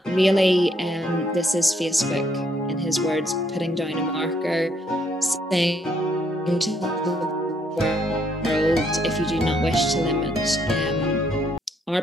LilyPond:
<<
  \new Staff \with { instrumentName = "Steel-string acoustic guitar" } { \time 6/8 \key aes \mixolydian \tempo 4. = 62 r2. | r2. | r2. | r2. |
c''4 ees''8 aes''4 ges''8 | f''4 ees''8 des''4 r8 | }
  \new Staff \with { instrumentName = "Twelve-string acoustic guitar" } { \time 6/8 \key aes \mixolydian <aes c' ees' aes'>4. <aes c' ees' aes'>4. | <aes, des aes des' f' aes'>4. <aes, des aes des' f' aes'>4. | <ges des' ges' bes'>4. <ges des' ges' bes'>4. | <ees ges ees' ges' bes'>4. <ees ges ees' ges' bes'>4. |
<aes, ees aes c' ees' aes'>8 <aes c' ees' aes'>8 <aes c' ees' aes'>8 <aes, ees aes c' ees' aes'>8 <aes c' ees' aes'>8 <aes c' ees' aes'>8 | <aes, des aes des' f' aes'>8 <aes des' f' aes'>8 <aes des' f' aes'>8 <aes, des aes des' f' aes'>8 <aes des' f' aes'>8 <aes des' f' aes'>8 | }
  \new Staff \with { instrumentName = "Fingered electric bass" } { \clef bass \time 6/8 \key aes \mixolydian r2. | r2. | r2. | r2. |
aes,,4. aes,,4 ees,8 | aes,,4. aes,,4 aes,,8 | }
>>